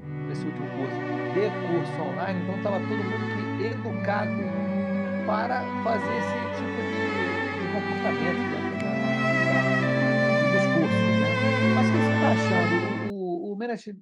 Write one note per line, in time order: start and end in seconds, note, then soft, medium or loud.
0.02 2.23 B2 medium
0.02 0.33 D3 medium
0.02 0.62 B3 medium
0.02 2.28 F#4 medium
0.31 0.61 F#3 medium
0.59 0.88 B3 soft
0.59 2.27 D4 medium
0.87 1.17 D4 medium
1.15 1.43 B3 medium
1.41 1.72 F#3 soft
1.70 1.99 D3 medium
1.97 2.24 F#3 medium
2.24 4.41 A2 medium
2.24 2.52 F#3 medium
2.24 2.81 C#4 medium
2.24 3.89 A4 medium
2.50 2.80 A3 medium
2.78 3.38 B3 medium
2.78 3.05 C#4 medium
3.04 3.34 F#4 medium
3.32 3.61 C#4 medium
3.36 3.94 A3 medium
3.59 3.88 A3 medium
3.87 4.14 F#3 medium
3.87 4.44 D5 medium
3.93 5.47 G3 medium
4.12 4.42 A3 medium
4.42 8.78 G2 medium
4.42 4.69 E3 medium
4.42 5.48 C#5 medium
4.67 4.96 G3 medium
4.95 5.21 B3 medium
5.19 5.47 E4 medium
5.46 5.74 B3 medium
5.46 6.03 B3 medium
5.46 6.54 B4 medium
5.72 6.00 G3 medium
5.99 6.27 E3 medium
5.99 6.58 D4 medium
6.26 6.49 G3 medium
6.50 6.82 B3 medium
6.55 7.64 C#4 medium
6.55 7.61 A4 loud
6.80 7.06 E4 medium
7.05 7.36 B3 medium
7.35 7.60 G3 medium
7.59 7.89 E3 medium
7.59 8.75 G4 loud
7.63 8.77 B3 medium
7.88 8.19 G3 medium
8.18 8.48 B3 medium
8.47 8.73 E4 medium
8.74 10.86 C3 medium
8.74 9.05 G3 medium
8.74 9.33 A3 medium
8.74 9.84 E5 loud
9.04 9.32 C4 medium
9.30 9.84 G3 medium
9.30 9.56 E4 medium
9.55 9.82 G4 medium
9.80 10.35 A3 loud
9.80 10.04 E4 medium
9.80 10.86 D5 loud
10.03 10.32 C4 medium
10.30 10.58 G3 medium
10.30 10.86 G3 medium
10.56 10.82 C4 medium
10.82 13.10 A2 loud
10.82 11.08 F#3 medium
10.82 11.95 A3 medium
10.82 11.96 C5 loud
11.07 11.38 A3 medium
11.37 11.66 C4 medium
11.64 11.94 F#4 medium
11.93 12.23 C4 medium
11.93 12.55 D4 loud
11.93 13.10 A4 loud
12.21 12.55 A3 medium
12.53 12.83 F#3 medium
12.53 13.10 C4 medium
12.81 13.10 A3 medium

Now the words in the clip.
nesse último curso, de curso online, então estava todo mundo que educado para fazer esse tipo de, de comportamento dentro da, da, dos cursos, né? Mas o que você está achando? O, o, o